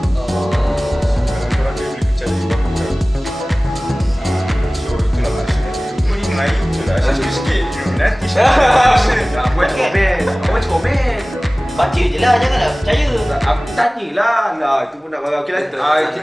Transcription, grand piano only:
X:1
M:4/4
L:1/16
Q:"Swing 16ths" 1/4=121
K:F#m
V:1 name="Grand piano"
z2 [E,A,CF]2 [D,A,CF]6 [D,A,CF] z [D,A,CF] [D,A,CF] [D,A,CF] z | z2 [E,A,CA]2 [E,A,CF]4 z2 [E,B,CG] [E,B,CB]2 [E,B,CG]2 [E,B,CG] | z2 [E,A,CF]2 [D,A,C]6 [D,A,CF] z [D,A,CF] [D,A,CF] [D,A,CF] z | z2 [E,A,CA]2 [E,A,CF]4 z2 [E,B,CG] [E,B,CB]2 [E,B,CG]2 [E,B,CG] |
z2 [E,A,CF]2 [D,A,CF]6 [D,A,CF] z [D,A,CF] [D,A,CF] [D,A,CF] z | z2 [E,A,CA]2 [E,A,CF]4 z2 [E,B,CG] [E,B,CB]2 [E,B,CG]2 [E,B,CG] | z2 [E,A,CF]2 [D,A,CF]6 [D,A,CF] z [D,A,CF] [D,A,CF] [D,A,CF] z |]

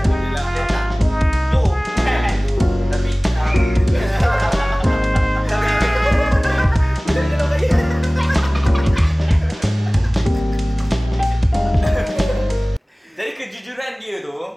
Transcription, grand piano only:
X:1
M:4/4
L:1/16
Q:"Swing 16ths" 1/4=94
K:Ab
V:1 name="Grand piano"
[A,CEG]2 z4 [A,CEA]2 z4 [A,_C=DF]2 z2 | [_G,B,DF]2 z4 [G,B,DF]2 z6 [A,B,CE]2- | [A,B,CE]4 z2 [A,B,CE]2 z4 [F,=A,=D=E]2 z2 | [F,G,B,DF]6 [G,B,DF]2 z8 |
G6 g2 f2 e2 d c B2 |]
V:2 name="Grand piano"
z16 | z16 | z16 | z16 |
[G,B,C]6 z2 [G,A,E]6 z2 |]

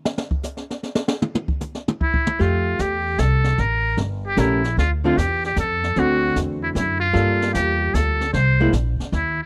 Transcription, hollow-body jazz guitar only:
X:1
M:3/4
L:1/8
Q:"Swing" 1/4=152
K:F
V:1 name="Hollow-body jazz guitar"
z6 | z6 | [A,G]4- [A,G] z | z4 [A,^CGB] z |
z [D,A,CF] z4 | [D,A,C^F]4- [D,A,CF] z | [G,B,FA]4- [G,B,FA] z | z [^G,B,E] z4 |]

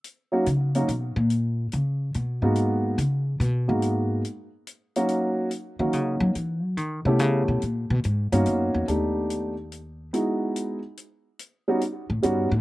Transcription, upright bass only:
X:1
M:3/4
L:1/8
Q:"Swing" 1/4=143
K:G#m
V:1 name="Upright bass" clef=bass
z2 C,2 B,, A,,- | A,,2 C,2 B,, G,,- | G,,2 C,2 B,, G,,- | G,,2 z4 |
z3 D, C, F, | E, F, D, ^B,, C, =B,, | A,, B,, G,, =G,, z E,, | D,,6 |
z6 | z3 =A,, =G,, A,, |]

